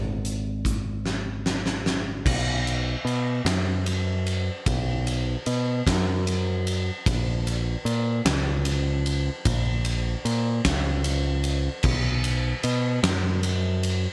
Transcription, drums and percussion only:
0.25 closed hi-hat
0.65 kick, closed hi-hat
1.06 snare
1.46 snare
1.66 snare
1.86 snare
2.26 kick, crash
2.67 ride
3.07 ride
3.46 snare, ride
3.86 ride
4.27 ride
4.66 kick, ride
5.07 ride
5.46 ride
5.87 kick, snare, ride
6.27 ride
6.67 ride
7.06 kick, ride
7.47 ride
7.86 ride
8.26 snare, ride
8.65 ride
9.06 ride
9.45 kick, ride
9.85 ride
10.25 ride
10.65 kick, snare, ride
11.04 ride
11.44 ride
11.83 kick, crash
12.24 ride
12.63 ride
13.04 snare, ride
13.43 ride
13.83 ride

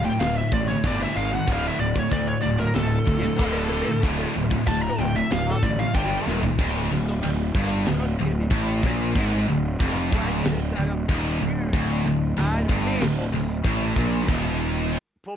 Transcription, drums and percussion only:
0.20 snare, china
0.52 kick
0.84 kick, china
1.48 kick, china
1.96 kick
2.12 kick, china
2.75 snare, china
3.07 kick
3.39 kick, china
4.03 kick, china
4.51 kick
4.67 kick, china
5.31 snare, china
5.63 kick
5.94 kick, china
6.28 snare
6.43 floor tom
6.59 kick, crash, china
7.23 china
7.55 kick
7.86 snare, china
8.50 kick, china
8.83 kick
9.16 kick, china
9.80 kick, china
10.12 kick
10.45 snare, china
11.09 kick, china
11.73 kick, china
12.36 china
12.69 kick
13.01 snare, china
13.64 kick, china
13.96 kick
14.28 kick, china
14.92 china

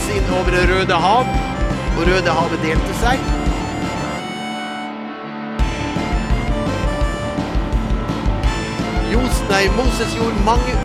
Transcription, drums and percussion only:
0.19 kick
0.29 snare, open hi-hat
0.45 kick
0.63 kick, snare, open hi-hat
0.98 snare, open hi-hat
1.34 kick, snare, open hi-hat
1.61 kick
1.70 snare, open hi-hat
1.87 kick
2.05 kick, snare, open hi-hat
2.40 snare, open hi-hat
2.75 kick, snare, crash
3.02 kick
3.11 snare, open hi-hat
3.28 kick
3.46 kick, snare, open hi-hat
3.81 snare, open hi-hat
5.59 kick, crash
5.95 snare, open hi-hat
6.12 kick
6.30 kick, open hi-hat
6.48 kick
6.66 snare, open hi-hat
6.83 kick
7.01 kick, open hi-hat
7.37 snare, open hi-hat
7.55 kick
7.73 kick, open hi-hat
7.90 kick
8.08 snare, open hi-hat
8.26 kick
8.43 kick, crash
8.78 snare, open hi-hat
8.96 kick
9.13 kick, open hi-hat
9.32 kick
9.49 snare, open hi-hat
9.67 kick
9.85 kick, open hi-hat
10.20 snare, open hi-hat
10.38 kick
10.55 kick, open hi-hat
10.74 kick

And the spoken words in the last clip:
sin over Det røde hav, og Røde havet delte seg. Jos, nei, Moses gjorde mange